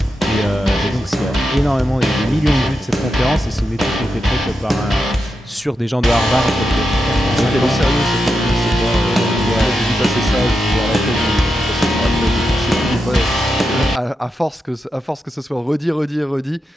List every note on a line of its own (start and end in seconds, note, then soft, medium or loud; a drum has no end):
0.00 kick medium
0.00 open hi-hat soft
0.21 0.37 D#1 medium
0.21 0.40 C2 loud
0.21 0.40 G2 loud
0.21 0.41 C3 medium
0.21 snare loud
0.21 open hi-hat medium
0.45 0.60 G1 medium
0.45 open hi-hat soft
0.66 0.83 C1 medium
0.66 0.85 C2 medium
0.66 0.85 G2 medium
0.66 0.85 C3 medium
0.66 kick loud
0.66 open hi-hat medium
0.90 1.05 C1 medium
0.90 open hi-hat soft
1.13 1.43 C2 medium
1.13 snare loud
1.13 open hi-hat medium
1.33 1.52 C2 medium
1.33 1.52 G2 medium
1.33 1.53 C3 medium
1.33 kick medium
1.33 open hi-hat medium
1.57 1.72 C1 medium
1.57 kick medium
1.57 open hi-hat medium
1.79 1.94 G1 medium
1.79 kick medium
1.79 open hi-hat soft
2.01 2.19 C2 medium
2.01 2.17 C2 medium
2.01 2.19 G2 loud
2.01 2.20 C3 loud
2.01 snare loud
2.01 open hi-hat medium
2.24 2.39 G1 medium
2.24 open hi-hat soft
2.46 2.77 C1 medium
2.46 2.64 C2 medium
2.46 2.64 G2 loud
2.46 2.65 C3 medium
2.46 kick loud
2.46 open hi-hat medium
2.71 open hi-hat soft
2.91 3.06 C1 medium
2.91 snare loud
2.91 open hi-hat medium
3.04 snare soft
3.14 3.29 G1 medium
3.14 3.31 C2 medium
3.14 3.32 G2 medium
3.14 3.32 C3 medium
3.14 kick medium
3.14 open hi-hat soft
3.36 3.66 C1 medium
3.36 kick medium
3.36 open hi-hat medium
3.58 kick medium
3.58 open hi-hat soft
3.79 3.95 D#1 medium
3.79 3.97 C2 medium
3.79 3.98 G2 medium
3.79 3.98 C3 medium
3.79 snare loud
3.79 open hi-hat medium
4.02 4.17 G1 medium
4.02 open hi-hat soft
4.24 4.40 C1 medium
4.24 4.42 C2 medium
4.24 4.43 G2 medium
4.24 4.43 C3 medium
4.24 kick loud
4.24 open hi-hat medium
4.46 4.61 C1 medium
4.46 open hi-hat medium
4.69 4.99 C2 medium
4.69 snare loud
4.69 open hi-hat medium
4.91 5.09 C2 medium
4.91 5.09 G2 medium
4.91 5.09 C3 medium
4.91 kick medium
4.91 open hi-hat medium
5.14 kick loud
5.14 crash medium
6.03 6.24 C1 medium
6.03 7.80 C2 medium
6.03 7.81 G2 medium
6.03 7.81 C3 loud
6.03 kick loud
6.03 crash loud
6.25 6.46 C1 loud
6.25 open hi-hat medium
6.47 6.68 C1 medium
6.47 snare loud
6.47 open hi-hat medium
6.70 6.91 F1 medium
6.70 kick medium
6.70 open hi-hat medium
6.93 7.14 C1 medium
6.93 kick medium
6.93 open hi-hat medium
7.16 7.36 C1 medium
7.16 kick medium
7.16 open hi-hat medium
7.37 7.58 C1 medium
7.37 snare loud
7.37 open hi-hat medium
7.59 7.80 C1 medium
7.59 open hi-hat medium
7.81 8.03 A#1 medium
7.81 9.58 A#2 medium
7.81 9.59 F3 loud
7.81 9.60 A#3 loud
7.81 kick loud
7.81 open hi-hat loud
8.04 8.25 A#1 medium
8.04 open hi-hat medium
8.27 8.47 A#1 loud
8.27 snare loud
8.27 open hi-hat loud
8.49 8.70 A#1 medium
8.49 kick medium
8.49 open hi-hat medium
8.60 snare soft
8.72 8.92 A#1 medium
8.72 kick medium
8.72 open hi-hat medium
8.94 9.14 A#1 loud
8.94 kick medium
8.94 open hi-hat medium
9.15 9.36 A#1 medium
9.15 snare loud
9.15 open hi-hat loud
9.37 9.58 G1 loud
9.37 open hi-hat medium
9.59 9.81 G#1 loud
9.59 11.13 G#2 medium
9.59 11.14 D#3 loud
9.59 11.15 G#3 loud
9.59 kick loud
9.59 crash loud
9.82 10.03 G#1 medium
9.82 open hi-hat medium
10.04 10.25 G#1 medium
10.04 snare loud
10.04 open hi-hat medium
10.27 10.48 C2 medium
10.27 kick medium
10.27 open hi-hat medium
10.50 10.70 G#1 medium
10.50 kick medium
10.50 open hi-hat medium
10.72 10.92 G#1 medium
10.72 kick medium
10.72 open hi-hat medium
10.93 11.14 D1 medium
10.93 snare loud
10.93 open hi-hat medium
11.14 11.36 D#1 medium
11.14 12.91 D#2 medium
11.14 12.92 A#2 loud
11.14 12.93 D#3 loud
11.14 open hi-hat medium
11.38 11.58 D#1 medium
11.38 kick loud
11.38 open hi-hat medium
11.59 11.80 D#1 medium
11.59 open hi-hat medium
11.81 12.02 D#1 medium
11.81 snare loud
11.81 open hi-hat medium
12.05 12.26 D#1 medium
12.05 kick medium
12.05 open hi-hat medium
12.27 12.48 D#1 medium
12.27 kick medium
12.27 open hi-hat medium
12.49 12.70 D#1 medium
12.49 kick medium
12.49 open hi-hat medium
12.71 12.92 D#1 medium
12.71 snare loud
12.71 open hi-hat medium
12.93 13.14 A#1 medium
12.93 open hi-hat medium
13.14 13.37 C1 medium
13.14 13.96 C2 medium
13.14 13.96 G2 medium
13.14 13.96 C3 loud
13.14 kick loud
13.14 crash loud
13.38 13.59 C1 medium
13.38 open hi-hat medium
13.60 13.82 C1 medium
13.60 snare loud
13.60 open hi-hat medium
13.83 13.96 F1 medium
13.83 kick medium
13.83 open hi-hat medium